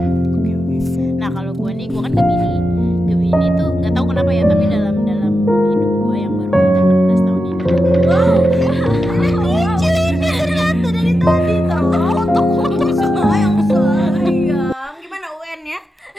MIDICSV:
0, 0, Header, 1, 2, 480
1, 0, Start_track
1, 0, Key_signature, -5, "minor"
1, 0, Tempo, 1219512
1, 863, Time_signature, 4, 2, 24, 8
1, 863, Tempo, 1153846
1, 1343, Tempo, 1092896
1, 1823, Tempo, 1050788
1, 2783, Tempo, 1111111
1, 3263, Tempo, 1212121
1, 4703, Key_signature, -4, "minor"
1, 4703, Tempo, 998336
1, 5183, Tempo, 960000
1, 6402, End_track
2, 0, Start_track
2, 0, Title_t, "Grand piano"
2, 0, Program_c, 0, 0
2, 0, Control_c, 0, 64, 127
2, 0, Note_on_c, 0, 41, 36
2, 0, Note_on_c, 0, 77, 53
2, 23, Note_on_c, 0, 48, 26
2, 147, Note_on_c, 0, 57, 27
2, 218, Note_off_c, 0, 48, 0
2, 265, Note_on_c, 0, 48, 26
2, 340, Note_off_c, 0, 57, 0
2, 385, Note_on_c, 0, 60, 26
2, 457, Note_off_c, 0, 48, 0
2, 504, Note_on_c, 0, 48, 26
2, 577, Note_off_c, 0, 60, 0
2, 622, Note_off_c, 0, 77, 0
2, 625, Note_on_c, 0, 57, 28
2, 698, Note_off_c, 0, 48, 0
2, 744, Note_on_c, 0, 48, 26
2, 816, Note_off_c, 0, 57, 0
2, 838, Note_on_c, 0, 34, 36
2, 846, Note_off_c, 0, 41, 0
2, 854, Note_on_c, 0, 77, 67
2, 862, Note_off_c, 0, 48, 0
2, 870, Control_c, 0, 64, 0
2, 931, Control_c, 0, 64, 127
2, 982, Note_on_c, 0, 41, 27
2, 1104, Note_on_c, 0, 58, 30
2, 1176, Note_off_c, 0, 41, 0
2, 1224, Note_on_c, 0, 41, 27
2, 1295, Note_off_c, 0, 58, 0
2, 1336, Note_on_c, 0, 75, 59
2, 1338, Note_off_c, 0, 77, 0
2, 1345, Note_on_c, 0, 61, 33
2, 1416, Note_off_c, 0, 41, 0
2, 1466, Note_on_c, 0, 41, 28
2, 1539, Note_off_c, 0, 61, 0
2, 1586, Note_on_c, 0, 58, 31
2, 1658, Note_off_c, 0, 41, 0
2, 1700, Note_on_c, 0, 73, 53
2, 1702, Note_off_c, 0, 75, 0
2, 1707, Note_on_c, 0, 41, 29
2, 1776, Note_off_c, 0, 58, 0
2, 1791, Note_off_c, 0, 34, 0
2, 1814, Note_on_c, 0, 74, 61
2, 1820, Note_off_c, 0, 73, 0
2, 1824, Note_off_c, 0, 41, 0
2, 1824, Note_on_c, 0, 32, 38
2, 1831, Control_c, 0, 64, 0
2, 1895, Control_c, 0, 64, 127
2, 1948, Note_on_c, 0, 44, 30
2, 2063, Note_on_c, 0, 58, 31
2, 2138, Note_off_c, 0, 44, 0
2, 2184, Note_on_c, 0, 44, 30
2, 2255, Note_off_c, 0, 58, 0
2, 2296, Note_on_c, 0, 70, 59
2, 2299, Note_off_c, 0, 74, 0
2, 2303, Note_on_c, 0, 65, 31
2, 2375, Note_off_c, 0, 44, 0
2, 2426, Note_on_c, 0, 44, 33
2, 2494, Note_off_c, 0, 65, 0
2, 2540, Note_on_c, 0, 58, 36
2, 2615, Note_off_c, 0, 44, 0
2, 2669, Note_on_c, 0, 44, 33
2, 2733, Note_off_c, 0, 58, 0
2, 2765, Note_off_c, 0, 32, 0
2, 2777, Note_on_c, 0, 73, 79
2, 2779, Note_off_c, 0, 70, 0
2, 2785, Note_on_c, 0, 42, 44
2, 2786, Note_off_c, 0, 44, 0
2, 2790, Control_c, 0, 64, 0
2, 2863, Control_c, 0, 64, 127
2, 2904, Note_on_c, 0, 54, 34
2, 3018, Note_on_c, 0, 58, 34
2, 3093, Note_off_c, 0, 54, 0
2, 3139, Note_on_c, 0, 54, 31
2, 3213, Note_off_c, 0, 58, 0
2, 3250, Note_off_c, 0, 42, 0
2, 3261, Note_off_c, 0, 73, 0
2, 3263, Note_off_c, 0, 54, 0
2, 3263, Note_on_c, 0, 72, 48
2, 3264, Note_on_c, 0, 41, 42
2, 3270, Control_c, 0, 64, 0
2, 3295, Note_on_c, 0, 73, 48
2, 3297, Note_off_c, 0, 72, 0
2, 3329, Note_off_c, 0, 73, 0
2, 3330, Control_c, 0, 64, 127
2, 3336, Note_on_c, 0, 72, 50
2, 3366, Note_on_c, 0, 73, 50
2, 3367, Note_off_c, 0, 72, 0
2, 3389, Note_on_c, 0, 48, 30
2, 3399, Note_off_c, 0, 73, 0
2, 3403, Note_on_c, 0, 72, 44
2, 3435, Note_off_c, 0, 72, 0
2, 3442, Note_on_c, 0, 73, 42
2, 3471, Note_off_c, 0, 73, 0
2, 3474, Note_on_c, 0, 72, 44
2, 3505, Note_off_c, 0, 72, 0
2, 3506, Note_on_c, 0, 57, 32
2, 3507, Note_on_c, 0, 73, 41
2, 3539, Note_off_c, 0, 73, 0
2, 3539, Note_on_c, 0, 72, 42
2, 3572, Note_off_c, 0, 72, 0
2, 3574, Note_off_c, 0, 48, 0
2, 3578, Note_on_c, 0, 73, 43
2, 3602, Note_on_c, 0, 72, 52
2, 3609, Note_off_c, 0, 73, 0
2, 3623, Note_on_c, 0, 48, 28
2, 3695, Note_off_c, 0, 57, 0
2, 3726, Note_off_c, 0, 41, 0
2, 3738, Note_off_c, 0, 72, 0
2, 3738, Note_on_c, 0, 70, 49
2, 3742, Note_off_c, 0, 48, 0
2, 3747, Note_on_c, 0, 34, 35
2, 3748, Control_c, 0, 64, 0
2, 3814, Control_c, 0, 64, 127
2, 3864, Note_on_c, 0, 41, 28
2, 3984, Note_on_c, 0, 58, 26
2, 4056, Note_off_c, 0, 41, 0
2, 4106, Note_on_c, 0, 41, 27
2, 4176, Note_off_c, 0, 58, 0
2, 4225, Note_on_c, 0, 61, 25
2, 4298, Note_off_c, 0, 41, 0
2, 4351, Note_on_c, 0, 41, 25
2, 4423, Note_off_c, 0, 61, 0
2, 4472, Note_off_c, 0, 70, 0
2, 4480, Note_on_c, 0, 58, 29
2, 4550, Note_off_c, 0, 41, 0
2, 4599, Note_on_c, 0, 41, 27
2, 4664, Note_off_c, 0, 58, 0
2, 4674, Note_off_c, 0, 41, 0
2, 4679, Note_on_c, 0, 41, 41
2, 4690, Note_off_c, 0, 34, 0
2, 4696, Note_on_c, 0, 75, 66
2, 4711, Control_c, 0, 64, 0
2, 4790, Control_c, 0, 64, 127
2, 4926, Note_off_c, 0, 41, 0
2, 4953, Note_on_c, 0, 56, 30
2, 4956, Note_on_c, 0, 60, 30
2, 4960, Note_on_c, 0, 65, 34
2, 5167, Note_off_c, 0, 56, 0
2, 5168, Note_off_c, 0, 60, 0
2, 5170, Note_off_c, 0, 65, 0
2, 5178, Note_off_c, 0, 75, 0
2, 5179, Note_on_c, 0, 77, 58
2, 5190, Note_on_c, 0, 56, 32
2, 5190, Note_on_c, 0, 60, 32
2, 5193, Note_on_c, 0, 65, 35
2, 5404, Note_off_c, 0, 56, 0
2, 5404, Note_off_c, 0, 60, 0
2, 5405, Note_off_c, 0, 65, 0
2, 5421, Note_on_c, 0, 56, 33
2, 5424, Note_on_c, 0, 60, 32
2, 5426, Note_on_c, 0, 65, 36
2, 5530, Note_on_c, 0, 79, 56
2, 5535, Note_off_c, 0, 77, 0
2, 5634, Note_off_c, 0, 56, 0
2, 5636, Note_off_c, 0, 60, 0
2, 5637, Note_off_c, 0, 65, 0
2, 5650, Note_off_c, 0, 79, 0
2, 5653, Note_on_c, 0, 80, 67
2, 5659, Note_on_c, 0, 32, 43
2, 5660, Control_c, 0, 64, 0
2, 5739, Control_c, 0, 64, 127
2, 5887, Note_off_c, 0, 32, 0
2, 5889, Note_on_c, 0, 72, 50
2, 5891, Note_off_c, 0, 80, 0
2, 5900, Note_on_c, 0, 60, 31
2, 5901, Note_on_c, 0, 53, 28
2, 5901, Note_on_c, 0, 65, 33
2, 6121, Note_off_c, 0, 53, 0
2, 6121, Note_off_c, 0, 60, 0
2, 6121, Note_off_c, 0, 65, 0
2, 6144, Note_on_c, 0, 53, 30
2, 6144, Note_on_c, 0, 60, 30
2, 6149, Note_on_c, 0, 65, 31
2, 6366, Note_off_c, 0, 53, 0
2, 6366, Note_off_c, 0, 60, 0
2, 6369, Note_off_c, 0, 65, 0
2, 6381, Note_off_c, 0, 72, 0
2, 6402, End_track
0, 0, End_of_file